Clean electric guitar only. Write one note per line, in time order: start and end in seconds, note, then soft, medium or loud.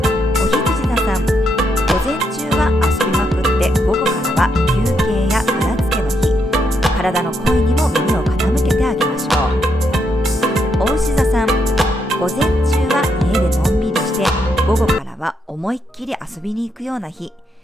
0.05 0.15 C5 medium
0.36 0.46 A4 medium
0.54 0.61 C5 medium
0.67 0.76 C5 medium
0.98 1.07 E5 medium
1.59 1.69 D5 medium
2.21 2.31 C5 medium
2.52 2.62 C5 medium
2.83 2.93 A4 medium
3.01 3.08 C5 medium
3.14 3.24 C5 medium
3.45 3.55 D5 medium
4.07 4.17 C5 medium
4.69 4.79 C5 medium
5.00 5.10 C5 medium
5.31 5.41 A4 medium
5.49 5.56 C5 medium
5.62 5.72 C5 medium
5.93 6.03 E5 medium
6.55 6.64 D5 medium
7.16 7.26 C5 medium
7.47 7.57 C5 medium
7.78 7.88 A4 medium
7.96 8.03 C5 medium
8.09 8.19 C5 medium
8.40 8.50 E5 medium
9.02 9.12 D5 medium
9.64 9.73 C5 medium
9.95 10.04 C5 loud
10.26 10.35 A4 medium
10.44 10.51 C5 medium
10.57 10.66 C5 medium
10.88 10.97 E5 medium
11.49 11.59 D5 medium
12.11 12.21 C5 medium
12.42 12.52 C5 loud
12.73 12.83 A4 medium
12.91 12.98 C5 medium
13.04 13.14 C5 medium
13.35 13.45 E5 medium
13.97 14.06 D5 medium
14.59 14.68 C5 medium
14.89 14.98 C5 medium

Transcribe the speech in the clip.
お羊座さん、午前中は遊びまくって午後からは休憩や片付けの日、体の声にも耳を傾けてあげましょう。お牛座さん、午前中は家でのんびりして午後からは思いっきり遊びに行くような日、